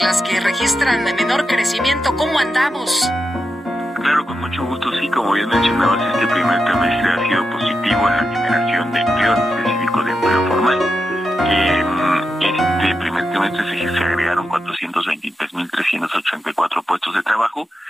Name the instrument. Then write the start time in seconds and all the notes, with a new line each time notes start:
grand piano
0.01 F3 A#3 F4 D#5
0.31 F3 A#3 F4
0.46 C#5
0.60 C#2 A#4
0.90 F3 A#3 F4
1.05 C#5
1.18 F3 A#3 F4 D#5
1.49 F3 A#3 F4 C#5
1.79 D#2 C5
2.09 F#3 D#4
2.25 C#5
2.39 F#3 D#4 D#5
2.71 F#3 D#4
2.87 C5
3.01 F2 F#5
3.34 F3 A#3 C#4
3.65 F3 A#3 C#4 F5
3.97 F3 A#3 C#4
4.28 F2
4.59 F3 A3 C4
4.91 F3 A3 C4
5.23 F3 A3 C4
5.52 A#1 A#2 A#3 C#4 A#4
5.83 A#2 C5
5.99 D#5
6.13 A#2 C#5
6.29 D#5
6.44 A#2 F5
6.59 D#5
6.73 A#1 A#2 F5
7.02 A#2
7.17 C5
7.31 A#2 C#5
7.61 A#2 D#5
7.90 A#1 A#2 C4 F4 F5
8.20 A#2
8.35 F#5
8.49 A#2 F5
8.78 A#2
8.93 F5
9.07 A#1 A#2 D#5
9.22 F5
9.36 A#2 D#5
9.51 C#5
9.65 A#2 C5
9.94 A#2
10.08 A#4
10.22 F#2 F#3 C#4 F#4 A#4
10.51 F#3 C5
10.67 D#5
10.80 F#3 C#5
11.10 F#3
11.25 D#5
11.38 D#2 D#3 C4 F#4 F5
11.67 D#3 D#5
11.98 D#3 D#5
12.28 D#3
12.44 C5
12.58 F2 F3 C#4 F4 F#5
12.89 F3
13.18 F3 F5
13.50 F3
13.80 F2 F3 C4 F4
14.11 F3
14.41 F3
14.72 F3